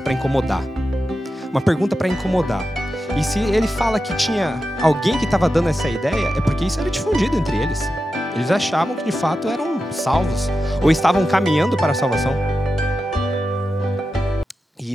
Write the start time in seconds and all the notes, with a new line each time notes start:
Already playing: G3 G4 C5
0.06 C2 C3 C4 E4 G4 G5
0.26 E4
0.42 C4 E4
0.59 G4
0.76 C2 C4
0.93 C5
1.09 G3 C4 G4
1.26 E4
1.42 C4
1.59 G4
1.75 C4
1.92 C5
2.09 G1 G2 D3 G3 B3 D4 G4 B5
2.26 D4
2.42 G3 B3 D4 G4
2.59 G4 G5
2.75 G3 B3 D4 G4 F#5
2.93 B4
3.08 G1 G2 D3 G3 B3 D4 G4 G5
3.27 D4
3.41 G3 B3 D4 G4
3.61 G4 E5
3.75 G3 B3 D4 G4 F#5
3.94 B4
4.08 G1 G2 D3 G3 B3 D4 G4 G5
4.27 D4
4.42 G3 B3 D4 G4
4.61 G4 G5
4.76 G3 B3 D4 G4 A5
4.94 B4
5.10 G1 G2 D3 G3 B3 D4 G4 B5
5.28 D4
5.44 G3 B3 D4 G4
5.62 G4
5.78 G3 B3 D4 G4 B5
5.95 B4
6.12 G1 G2 D3 G3 B3 D4 E4 G4 D6
6.29 E4
6.45 G3 B3 D4 E4 G4
6.62 G4
6.79 G3 B3 D4 E4 G4
6.96 D5
7.12 G1 G2 D3 G3 B3 D4 E4 G4 B5
7.29 E4
7.46 G3 B3 D4 E4 G4 A5
7.63 G4
7.80 G3 B3 D4 E4 G4 A5
7.97 D5
8.13 G2 D3 G3 B3 D4 E4 G4 G5
8.30 E4
8.48 G3 B3 D4 E4 G4
8.63 G4
8.79 G3 B3 D4 E4 G4
8.98 D5
9.13 G2 D3 G3 B3 D4 E4 G4
9.31 E4
9.45 G3 B3 D4 E4 G4
9.65 G4
9.79 G3 B3 D4 E4 G4
9.98 D5
10.12 G1 G2 D3 G3 B3 D4 G4 B4 D5 E5
10.17 D5
10.49 G4
10.64 D5
10.80 G3 B3 D4 G4 B4
10.84 G4
10.98 G5
11.13 G2 D3 G3 B3 D4 G4
11.31 B4
11.46 B5
11.78 B3 D4 G4 A5
11.83 G3
11.98 G5
12.12 G1 G2 D3 G3 B3 D4 G4 B4 E5 G5
12.49 G4
12.66 D5
12.78 G3 B3 D4 G5
12.83 G4
12.99 G5
13.12 G2 D3 G3 B3 D4 G4 D5
13.17 G4
13.33 B4
13.79 G3 B3 D4 G4
13.83 G4
13.99 G5
14.13 G1 G2 D3 G3 B3 D4 E4 G4 B4 D5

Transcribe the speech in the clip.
para incomodar. Uma pergunta para incomodar. E se ele fala que tinha alguém que estava dando essa ideia, é porque isso era difundido entre eles. Eles achavam que de fato eram salvos, ou estavam caminhando para a salvação. E